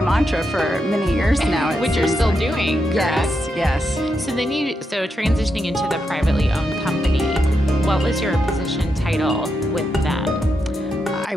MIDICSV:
0, 0, Header, 1, 8, 480
1, 0, Start_track
1, 0, Tempo, 645161
1, 72, Time_signature, 4, 2, 24, 8
1, 8374, End_track
2, 0, Start_track
2, 0, Title_t, "Synth texture"
2, 0, Program_c, 0, 99
2, 0, Note_on_c, 0, 77, 82
2, 3436, Note_off_c, 0, 77, 0
2, 8374, End_track
3, 0, Start_track
3, 0, Title_t, "Kamancheh"
3, 0, Program_c, 1, 110
3, 74, Note_on_c, 1, 75, 110
3, 552, Note_on_c, 1, 73, 109
3, 563, Note_off_c, 1, 75, 0
3, 1033, Note_on_c, 1, 77, 105
3, 1044, Note_off_c, 1, 73, 0
3, 1159, Note_on_c, 1, 75, 95
3, 1170, Note_off_c, 1, 77, 0
3, 1274, Note_on_c, 1, 77, 109
3, 1285, Note_off_c, 1, 75, 0
3, 1753, Note_on_c, 1, 75, 96
3, 1764, Note_off_c, 1, 77, 0
3, 1993, Note_on_c, 1, 73, 103
3, 2004, Note_off_c, 1, 75, 0
3, 2231, Note_on_c, 1, 72, 101
3, 2242, Note_off_c, 1, 73, 0
3, 3432, Note_off_c, 1, 72, 0
3, 4392, Note_on_c, 1, 73, 97
3, 4615, Note_off_c, 1, 73, 0
3, 4632, Note_on_c, 1, 75, 106
3, 5322, Note_off_c, 1, 75, 0
3, 5360, Note_on_c, 1, 77, 114
3, 5550, Note_on_c, 1, 73, 67
3, 5562, Note_off_c, 1, 77, 0
3, 5604, Note_on_c, 1, 72, 97
3, 5615, Note_off_c, 1, 73, 0
3, 6558, Note_off_c, 1, 72, 0
3, 8235, Note_on_c, 1, 73, 103
3, 8374, Note_off_c, 1, 73, 0
3, 8374, End_track
4, 0, Start_track
4, 0, Title_t, "Nylon-string guitar"
4, 0, Program_c, 2, 24
4, 69, Note_on_c, 2, 63, 91
4, 142, Note_off_c, 2, 63, 0
4, 435, Note_on_c, 2, 67, 95
4, 546, Note_off_c, 2, 67, 0
4, 1030, Note_on_c, 2, 63, 80
4, 1150, Note_off_c, 2, 63, 0
4, 1270, Note_on_c, 2, 67, 69
4, 1500, Note_off_c, 2, 67, 0
4, 1509, Note_on_c, 2, 67, 94
4, 1582, Note_off_c, 2, 67, 0
4, 1875, Note_on_c, 2, 75, 91
4, 1942, Note_off_c, 2, 75, 0
4, 1989, Note_on_c, 2, 63, 98
4, 2062, Note_off_c, 2, 63, 0
4, 2355, Note_on_c, 2, 67, 100
4, 2465, Note_off_c, 2, 67, 0
4, 2950, Note_on_c, 2, 63, 80
4, 3070, Note_off_c, 2, 63, 0
4, 3192, Note_on_c, 2, 67, 67
4, 3421, Note_off_c, 2, 67, 0
4, 3911, Note_on_c, 2, 63, 101
4, 3983, Note_off_c, 2, 63, 0
4, 4276, Note_on_c, 2, 68, 93
4, 4386, Note_off_c, 2, 68, 0
4, 4871, Note_on_c, 2, 63, 78
4, 4991, Note_off_c, 2, 63, 0
4, 5112, Note_on_c, 2, 67, 70
4, 5341, Note_off_c, 2, 67, 0
4, 5353, Note_on_c, 2, 67, 94
4, 5424, Note_off_c, 2, 67, 0
4, 5716, Note_on_c, 2, 75, 106
4, 5782, Note_off_c, 2, 75, 0
4, 5831, Note_on_c, 2, 63, 97
4, 5903, Note_off_c, 2, 63, 0
4, 6198, Note_on_c, 2, 68, 97
4, 6307, Note_off_c, 2, 68, 0
4, 6793, Note_on_c, 2, 63, 77
4, 6912, Note_off_c, 2, 63, 0
4, 7032, Note_on_c, 2, 67, 71
4, 7261, Note_off_c, 2, 67, 0
4, 7274, Note_on_c, 2, 67, 100
4, 7345, Note_off_c, 2, 67, 0
4, 7639, Note_on_c, 2, 75, 105
4, 7704, Note_off_c, 2, 75, 0
4, 7751, Note_on_c, 2, 63, 97
4, 7823, Note_off_c, 2, 63, 0
4, 8119, Note_on_c, 2, 67, 99
4, 8227, Note_off_c, 2, 67, 0
4, 8374, End_track
5, 0, Start_track
5, 0, Title_t, "Clean electric guitar"
5, 0, Program_c, 3, 27
5, 3901, Note_on_c, 3, 53, 79
5, 3914, Note_on_c, 3, 61, 64
5, 3930, Note_on_c, 3, 73, 84
5, 5079, Note_off_c, 3, 53, 0
5, 5086, Note_off_c, 3, 61, 0
5, 5094, Note_off_c, 3, 73, 0
5, 5097, Note_on_c, 3, 53, 76
5, 5110, Note_on_c, 3, 61, 75
5, 5126, Note_on_c, 3, 72, 81
5, 5797, Note_off_c, 3, 53, 0
5, 5804, Note_off_c, 3, 61, 0
5, 5812, Note_off_c, 3, 72, 0
5, 5813, Note_on_c, 3, 53, 84
5, 5829, Note_on_c, 3, 61, 69
5, 5843, Note_on_c, 3, 72, 88
5, 7475, Note_off_c, 3, 53, 0
5, 7483, Note_off_c, 3, 61, 0
5, 7490, Note_off_c, 3, 72, 0
5, 7504, Note_on_c, 3, 53, 81
5, 7513, Note_on_c, 3, 61, 69
5, 7519, Note_on_c, 3, 72, 95
5, 7721, Note_off_c, 3, 53, 0
5, 7725, Note_off_c, 3, 61, 0
5, 7728, Note_off_c, 3, 72, 0
5, 7739, Note_on_c, 3, 55, 78
5, 7752, Note_on_c, 3, 63, 68
5, 7768, Note_on_c, 3, 73, 80
5, 8374, Note_off_c, 3, 55, 0
5, 8374, Note_off_c, 3, 63, 0
5, 8374, Note_off_c, 3, 73, 0
5, 8374, End_track
6, 0, Start_track
6, 0, Title_t, "Synth drone"
6, 0, Program_c, 4, 95
6, 0, Note_on_c, 4, 65, 92
6, 66, Note_on_c, 4, 51, 86
6, 66, Note_on_c, 4, 67, 92
6, 68, Note_on_c, 4, 58, 74
6, 3397, Note_off_c, 4, 65, 0
6, 3399, Note_off_c, 4, 51, 0
6, 3399, Note_off_c, 4, 67, 0
6, 3400, Note_off_c, 4, 58, 0
6, 3908, Note_on_c, 4, 65, 89
6, 3909, Note_on_c, 4, 63, 83
6, 3912, Note_on_c, 4, 49, 87
6, 3913, Note_on_c, 4, 56, 77
6, 7721, Note_off_c, 4, 63, 0
6, 7721, Note_off_c, 4, 65, 0
6, 7723, Note_off_c, 4, 49, 0
6, 7723, Note_off_c, 4, 56, 0
6, 7752, Note_on_c, 4, 67, 92
6, 7753, Note_on_c, 4, 58, 75
6, 7754, Note_on_c, 4, 65, 82
6, 7755, Note_on_c, 4, 51, 84
6, 8374, Note_off_c, 4, 51, 0
6, 8374, Note_off_c, 4, 58, 0
6, 8374, Note_off_c, 4, 65, 0
6, 8374, Note_off_c, 4, 67, 0
6, 8374, End_track
7, 0, Start_track
7, 0, Title_t, "Upright bass"
7, 0, Program_c, 5, 32
7, 72, Note_on_c, 5, 39, 95
7, 159, Note_off_c, 5, 39, 0
7, 791, Note_on_c, 5, 39, 92
7, 878, Note_off_c, 5, 39, 0
7, 918, Note_on_c, 5, 37, 82
7, 997, Note_off_c, 5, 37, 0
7, 1395, Note_on_c, 5, 39, 80
7, 1476, Note_off_c, 5, 39, 0
7, 1636, Note_on_c, 5, 39, 101
7, 2175, Note_off_c, 5, 39, 0
7, 2712, Note_on_c, 5, 39, 94
7, 2799, Note_off_c, 5, 39, 0
7, 2840, Note_on_c, 5, 37, 82
7, 2918, Note_off_c, 5, 37, 0
7, 3912, Note_on_c, 5, 37, 97
7, 3999, Note_off_c, 5, 37, 0
7, 4631, Note_on_c, 5, 37, 104
7, 4718, Note_off_c, 5, 37, 0
7, 4757, Note_on_c, 5, 32, 82
7, 4837, Note_off_c, 5, 32, 0
7, 5239, Note_on_c, 5, 37, 84
7, 5318, Note_off_c, 5, 37, 0
7, 5478, Note_on_c, 5, 37, 93
7, 6016, Note_off_c, 5, 37, 0
7, 6550, Note_on_c, 5, 37, 105
7, 6638, Note_off_c, 5, 37, 0
7, 6677, Note_on_c, 5, 32, 83
7, 6756, Note_off_c, 5, 32, 0
7, 7398, Note_on_c, 5, 37, 87
7, 7477, Note_off_c, 5, 37, 0
7, 7753, Note_on_c, 5, 39, 93
7, 7840, Note_off_c, 5, 39, 0
7, 8374, End_track
8, 0, Start_track
8, 0, Title_t, "Drums"
8, 73, Note_on_c, 9, 36, 113
8, 74, Note_on_c, 9, 82, 40
8, 148, Note_off_c, 9, 36, 0
8, 148, Note_off_c, 9, 82, 0
8, 197, Note_on_c, 9, 60, 33
8, 201, Note_on_c, 9, 82, 22
8, 271, Note_off_c, 9, 60, 0
8, 276, Note_off_c, 9, 82, 0
8, 315, Note_on_c, 9, 82, 71
8, 316, Note_on_c, 9, 64, 74
8, 389, Note_off_c, 9, 82, 0
8, 390, Note_off_c, 9, 64, 0
8, 437, Note_on_c, 9, 63, 52
8, 441, Note_on_c, 9, 37, 69
8, 442, Note_on_c, 9, 82, 29
8, 512, Note_off_c, 9, 63, 0
8, 516, Note_off_c, 9, 37, 0
8, 516, Note_off_c, 9, 82, 0
8, 556, Note_on_c, 9, 82, 39
8, 631, Note_off_c, 9, 82, 0
8, 682, Note_on_c, 9, 60, 36
8, 682, Note_on_c, 9, 82, 21
8, 756, Note_off_c, 9, 60, 0
8, 757, Note_off_c, 9, 82, 0
8, 794, Note_on_c, 9, 82, 72
8, 868, Note_off_c, 9, 82, 0
8, 919, Note_on_c, 9, 36, 97
8, 921, Note_on_c, 9, 82, 29
8, 924, Note_on_c, 9, 63, 30
8, 993, Note_off_c, 9, 36, 0
8, 995, Note_off_c, 9, 82, 0
8, 998, Note_off_c, 9, 63, 0
8, 1035, Note_on_c, 9, 82, 41
8, 1036, Note_on_c, 9, 63, 68
8, 1110, Note_off_c, 9, 82, 0
8, 1111, Note_off_c, 9, 63, 0
8, 1159, Note_on_c, 9, 82, 20
8, 1161, Note_on_c, 9, 60, 65
8, 1234, Note_off_c, 9, 82, 0
8, 1236, Note_off_c, 9, 60, 0
8, 1272, Note_on_c, 9, 82, 76
8, 1346, Note_off_c, 9, 82, 0
8, 1395, Note_on_c, 9, 64, 76
8, 1398, Note_on_c, 9, 82, 31
8, 1470, Note_off_c, 9, 64, 0
8, 1472, Note_off_c, 9, 82, 0
8, 1512, Note_on_c, 9, 37, 78
8, 1512, Note_on_c, 9, 82, 42
8, 1586, Note_off_c, 9, 37, 0
8, 1587, Note_off_c, 9, 82, 0
8, 1636, Note_on_c, 9, 63, 64
8, 1637, Note_on_c, 9, 64, 80
8, 1638, Note_on_c, 9, 82, 20
8, 1710, Note_off_c, 9, 63, 0
8, 1712, Note_off_c, 9, 64, 0
8, 1712, Note_off_c, 9, 82, 0
8, 1752, Note_on_c, 9, 82, 70
8, 1753, Note_on_c, 9, 60, 54
8, 1762, Note_on_c, 9, 63, 58
8, 1827, Note_off_c, 9, 60, 0
8, 1827, Note_off_c, 9, 82, 0
8, 1836, Note_off_c, 9, 63, 0
8, 1878, Note_on_c, 9, 82, 30
8, 1880, Note_on_c, 9, 60, 66
8, 1952, Note_off_c, 9, 82, 0
8, 1954, Note_off_c, 9, 60, 0
8, 1994, Note_on_c, 9, 82, 38
8, 2069, Note_off_c, 9, 82, 0
8, 2120, Note_on_c, 9, 82, 20
8, 2121, Note_on_c, 9, 60, 35
8, 2195, Note_off_c, 9, 82, 0
8, 2196, Note_off_c, 9, 60, 0
8, 2233, Note_on_c, 9, 82, 77
8, 2234, Note_on_c, 9, 64, 74
8, 2308, Note_off_c, 9, 82, 0
8, 2309, Note_off_c, 9, 64, 0
8, 2357, Note_on_c, 9, 37, 71
8, 2358, Note_on_c, 9, 36, 97
8, 2358, Note_on_c, 9, 82, 30
8, 2363, Note_on_c, 9, 63, 62
8, 2431, Note_off_c, 9, 37, 0
8, 2432, Note_off_c, 9, 82, 0
8, 2433, Note_off_c, 9, 36, 0
8, 2437, Note_off_c, 9, 63, 0
8, 2471, Note_on_c, 9, 82, 42
8, 2546, Note_off_c, 9, 82, 0
8, 2598, Note_on_c, 9, 82, 20
8, 2601, Note_on_c, 9, 60, 33
8, 2672, Note_off_c, 9, 82, 0
8, 2675, Note_off_c, 9, 60, 0
8, 2712, Note_on_c, 9, 36, 56
8, 2712, Note_on_c, 9, 82, 73
8, 2786, Note_off_c, 9, 82, 0
8, 2787, Note_off_c, 9, 36, 0
8, 2838, Note_on_c, 9, 63, 35
8, 2838, Note_on_c, 9, 82, 31
8, 2912, Note_off_c, 9, 63, 0
8, 2912, Note_off_c, 9, 82, 0
8, 2953, Note_on_c, 9, 82, 39
8, 3027, Note_off_c, 9, 82, 0
8, 3072, Note_on_c, 9, 63, 52
8, 3078, Note_on_c, 9, 64, 81
8, 3079, Note_on_c, 9, 82, 20
8, 3147, Note_off_c, 9, 63, 0
8, 3152, Note_off_c, 9, 64, 0
8, 3154, Note_off_c, 9, 82, 0
8, 3193, Note_on_c, 9, 82, 73
8, 3267, Note_off_c, 9, 82, 0
8, 3319, Note_on_c, 9, 82, 31
8, 3393, Note_off_c, 9, 82, 0
8, 3912, Note_on_c, 9, 42, 58
8, 3913, Note_on_c, 9, 36, 117
8, 3913, Note_on_c, 9, 82, 43
8, 3987, Note_off_c, 9, 42, 0
8, 3987, Note_off_c, 9, 82, 0
8, 3988, Note_off_c, 9, 36, 0
8, 4040, Note_on_c, 9, 82, 22
8, 4115, Note_off_c, 9, 82, 0
8, 4156, Note_on_c, 9, 42, 32
8, 4156, Note_on_c, 9, 82, 83
8, 4230, Note_off_c, 9, 42, 0
8, 4230, Note_off_c, 9, 82, 0
8, 4281, Note_on_c, 9, 63, 59
8, 4281, Note_on_c, 9, 82, 31
8, 4355, Note_off_c, 9, 82, 0
8, 4356, Note_off_c, 9, 63, 0
8, 4396, Note_on_c, 9, 37, 84
8, 4396, Note_on_c, 9, 42, 57
8, 4397, Note_on_c, 9, 82, 43
8, 4470, Note_off_c, 9, 37, 0
8, 4470, Note_off_c, 9, 42, 0
8, 4471, Note_off_c, 9, 82, 0
8, 4518, Note_on_c, 9, 60, 39
8, 4522, Note_on_c, 9, 42, 49
8, 4522, Note_on_c, 9, 82, 24
8, 4593, Note_off_c, 9, 60, 0
8, 4596, Note_off_c, 9, 42, 0
8, 4597, Note_off_c, 9, 82, 0
8, 4636, Note_on_c, 9, 42, 32
8, 4637, Note_on_c, 9, 82, 79
8, 4711, Note_off_c, 9, 42, 0
8, 4711, Note_off_c, 9, 82, 0
8, 4753, Note_on_c, 9, 64, 83
8, 4759, Note_on_c, 9, 36, 107
8, 4759, Note_on_c, 9, 42, 44
8, 4760, Note_on_c, 9, 63, 39
8, 4760, Note_on_c, 9, 82, 30
8, 4827, Note_off_c, 9, 64, 0
8, 4833, Note_off_c, 9, 36, 0
8, 4834, Note_off_c, 9, 42, 0
8, 4834, Note_off_c, 9, 82, 0
8, 4835, Note_off_c, 9, 63, 0
8, 4872, Note_on_c, 9, 63, 74
8, 4875, Note_on_c, 9, 42, 58
8, 4876, Note_on_c, 9, 82, 46
8, 4946, Note_off_c, 9, 63, 0
8, 4950, Note_off_c, 9, 42, 0
8, 4950, Note_off_c, 9, 82, 0
8, 4998, Note_on_c, 9, 60, 76
8, 5003, Note_on_c, 9, 82, 22
8, 5073, Note_off_c, 9, 60, 0
8, 5078, Note_off_c, 9, 82, 0
8, 5113, Note_on_c, 9, 42, 33
8, 5114, Note_on_c, 9, 82, 82
8, 5187, Note_off_c, 9, 42, 0
8, 5188, Note_off_c, 9, 82, 0
8, 5239, Note_on_c, 9, 42, 46
8, 5239, Note_on_c, 9, 75, 78
8, 5239, Note_on_c, 9, 82, 33
8, 5313, Note_off_c, 9, 42, 0
8, 5313, Note_off_c, 9, 75, 0
8, 5314, Note_off_c, 9, 82, 0
8, 5353, Note_on_c, 9, 42, 60
8, 5354, Note_on_c, 9, 82, 45
8, 5427, Note_off_c, 9, 42, 0
8, 5428, Note_off_c, 9, 82, 0
8, 5477, Note_on_c, 9, 37, 80
8, 5477, Note_on_c, 9, 42, 44
8, 5477, Note_on_c, 9, 82, 22
8, 5481, Note_on_c, 9, 63, 61
8, 5532, Note_off_c, 9, 42, 0
8, 5532, Note_on_c, 9, 42, 57
8, 5551, Note_off_c, 9, 37, 0
8, 5552, Note_off_c, 9, 82, 0
8, 5555, Note_off_c, 9, 63, 0
8, 5591, Note_on_c, 9, 82, 75
8, 5593, Note_on_c, 9, 60, 61
8, 5594, Note_on_c, 9, 63, 69
8, 5607, Note_off_c, 9, 42, 0
8, 5666, Note_off_c, 9, 82, 0
8, 5667, Note_off_c, 9, 60, 0
8, 5668, Note_off_c, 9, 63, 0
8, 5716, Note_on_c, 9, 42, 43
8, 5716, Note_on_c, 9, 60, 68
8, 5717, Note_on_c, 9, 82, 32
8, 5790, Note_off_c, 9, 42, 0
8, 5790, Note_off_c, 9, 60, 0
8, 5791, Note_off_c, 9, 82, 0
8, 5828, Note_on_c, 9, 42, 56
8, 5828, Note_on_c, 9, 82, 47
8, 5902, Note_off_c, 9, 42, 0
8, 5903, Note_off_c, 9, 82, 0
8, 5954, Note_on_c, 9, 75, 73
8, 5955, Note_on_c, 9, 82, 22
8, 5959, Note_on_c, 9, 60, 29
8, 6029, Note_off_c, 9, 75, 0
8, 6029, Note_off_c, 9, 82, 0
8, 6034, Note_off_c, 9, 60, 0
8, 6071, Note_on_c, 9, 42, 33
8, 6071, Note_on_c, 9, 82, 82
8, 6145, Note_off_c, 9, 42, 0
8, 6146, Note_off_c, 9, 82, 0
8, 6198, Note_on_c, 9, 36, 113
8, 6198, Note_on_c, 9, 82, 32
8, 6199, Note_on_c, 9, 63, 65
8, 6272, Note_off_c, 9, 36, 0
8, 6272, Note_off_c, 9, 82, 0
8, 6273, Note_off_c, 9, 63, 0
8, 6311, Note_on_c, 9, 37, 79
8, 6311, Note_on_c, 9, 42, 54
8, 6312, Note_on_c, 9, 82, 45
8, 6386, Note_off_c, 9, 37, 0
8, 6386, Note_off_c, 9, 42, 0
8, 6386, Note_off_c, 9, 82, 0
8, 6433, Note_on_c, 9, 60, 39
8, 6436, Note_on_c, 9, 42, 46
8, 6436, Note_on_c, 9, 82, 24
8, 6508, Note_off_c, 9, 60, 0
8, 6510, Note_off_c, 9, 42, 0
8, 6511, Note_off_c, 9, 82, 0
8, 6552, Note_on_c, 9, 36, 62
8, 6552, Note_on_c, 9, 42, 33
8, 6552, Note_on_c, 9, 82, 83
8, 6626, Note_off_c, 9, 42, 0
8, 6627, Note_off_c, 9, 36, 0
8, 6627, Note_off_c, 9, 82, 0
8, 6668, Note_on_c, 9, 64, 85
8, 6674, Note_on_c, 9, 63, 37
8, 6678, Note_on_c, 9, 42, 43
8, 6679, Note_on_c, 9, 82, 33
8, 6743, Note_off_c, 9, 64, 0
8, 6749, Note_off_c, 9, 63, 0
8, 6753, Note_off_c, 9, 42, 0
8, 6753, Note_off_c, 9, 82, 0
8, 6792, Note_on_c, 9, 42, 54
8, 6792, Note_on_c, 9, 82, 45
8, 6866, Note_off_c, 9, 42, 0
8, 6867, Note_off_c, 9, 82, 0
8, 6913, Note_on_c, 9, 63, 60
8, 6917, Note_on_c, 9, 75, 72
8, 6918, Note_on_c, 9, 82, 21
8, 6988, Note_off_c, 9, 63, 0
8, 6992, Note_off_c, 9, 75, 0
8, 6992, Note_off_c, 9, 82, 0
8, 7033, Note_on_c, 9, 42, 34
8, 7034, Note_on_c, 9, 82, 87
8, 7108, Note_off_c, 9, 42, 0
8, 7108, Note_off_c, 9, 82, 0
8, 7157, Note_on_c, 9, 64, 73
8, 7160, Note_on_c, 9, 42, 43
8, 7161, Note_on_c, 9, 82, 35
8, 7231, Note_off_c, 9, 64, 0
8, 7235, Note_off_c, 9, 42, 0
8, 7235, Note_off_c, 9, 82, 0
8, 7274, Note_on_c, 9, 42, 60
8, 7274, Note_on_c, 9, 82, 48
8, 7348, Note_off_c, 9, 42, 0
8, 7348, Note_off_c, 9, 82, 0
8, 7398, Note_on_c, 9, 63, 61
8, 7399, Note_on_c, 9, 37, 80
8, 7399, Note_on_c, 9, 42, 39
8, 7399, Note_on_c, 9, 75, 72
8, 7400, Note_on_c, 9, 82, 21
8, 7457, Note_off_c, 9, 42, 0
8, 7457, Note_on_c, 9, 42, 55
8, 7472, Note_off_c, 9, 63, 0
8, 7474, Note_off_c, 9, 37, 0
8, 7474, Note_off_c, 9, 75, 0
8, 7474, Note_off_c, 9, 82, 0
8, 7513, Note_on_c, 9, 82, 79
8, 7531, Note_off_c, 9, 42, 0
8, 7588, Note_off_c, 9, 82, 0
8, 7639, Note_on_c, 9, 42, 44
8, 7640, Note_on_c, 9, 82, 34
8, 7646, Note_on_c, 9, 64, 98
8, 7713, Note_off_c, 9, 42, 0
8, 7714, Note_off_c, 9, 82, 0
8, 7720, Note_off_c, 9, 64, 0
8, 7753, Note_on_c, 9, 36, 127
8, 7754, Note_on_c, 9, 42, 54
8, 7754, Note_on_c, 9, 82, 44
8, 7828, Note_off_c, 9, 36, 0
8, 7828, Note_off_c, 9, 42, 0
8, 7829, Note_off_c, 9, 82, 0
8, 7879, Note_on_c, 9, 82, 24
8, 7954, Note_off_c, 9, 82, 0
8, 7992, Note_on_c, 9, 42, 31
8, 7992, Note_on_c, 9, 82, 84
8, 8066, Note_off_c, 9, 42, 0
8, 8067, Note_off_c, 9, 82, 0
8, 8118, Note_on_c, 9, 82, 33
8, 8125, Note_on_c, 9, 63, 63
8, 8192, Note_off_c, 9, 82, 0
8, 8199, Note_off_c, 9, 63, 0
8, 8231, Note_on_c, 9, 37, 76
8, 8231, Note_on_c, 9, 42, 50
8, 8232, Note_on_c, 9, 82, 46
8, 8306, Note_off_c, 9, 37, 0
8, 8306, Note_off_c, 9, 42, 0
8, 8306, Note_off_c, 9, 82, 0
8, 8374, End_track
0, 0, End_of_file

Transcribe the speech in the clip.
mantra for many years now. Which you're still like. doing, correct? Yes, yes. So then you, so transitioning into the privately owned company, what was your position title with them? I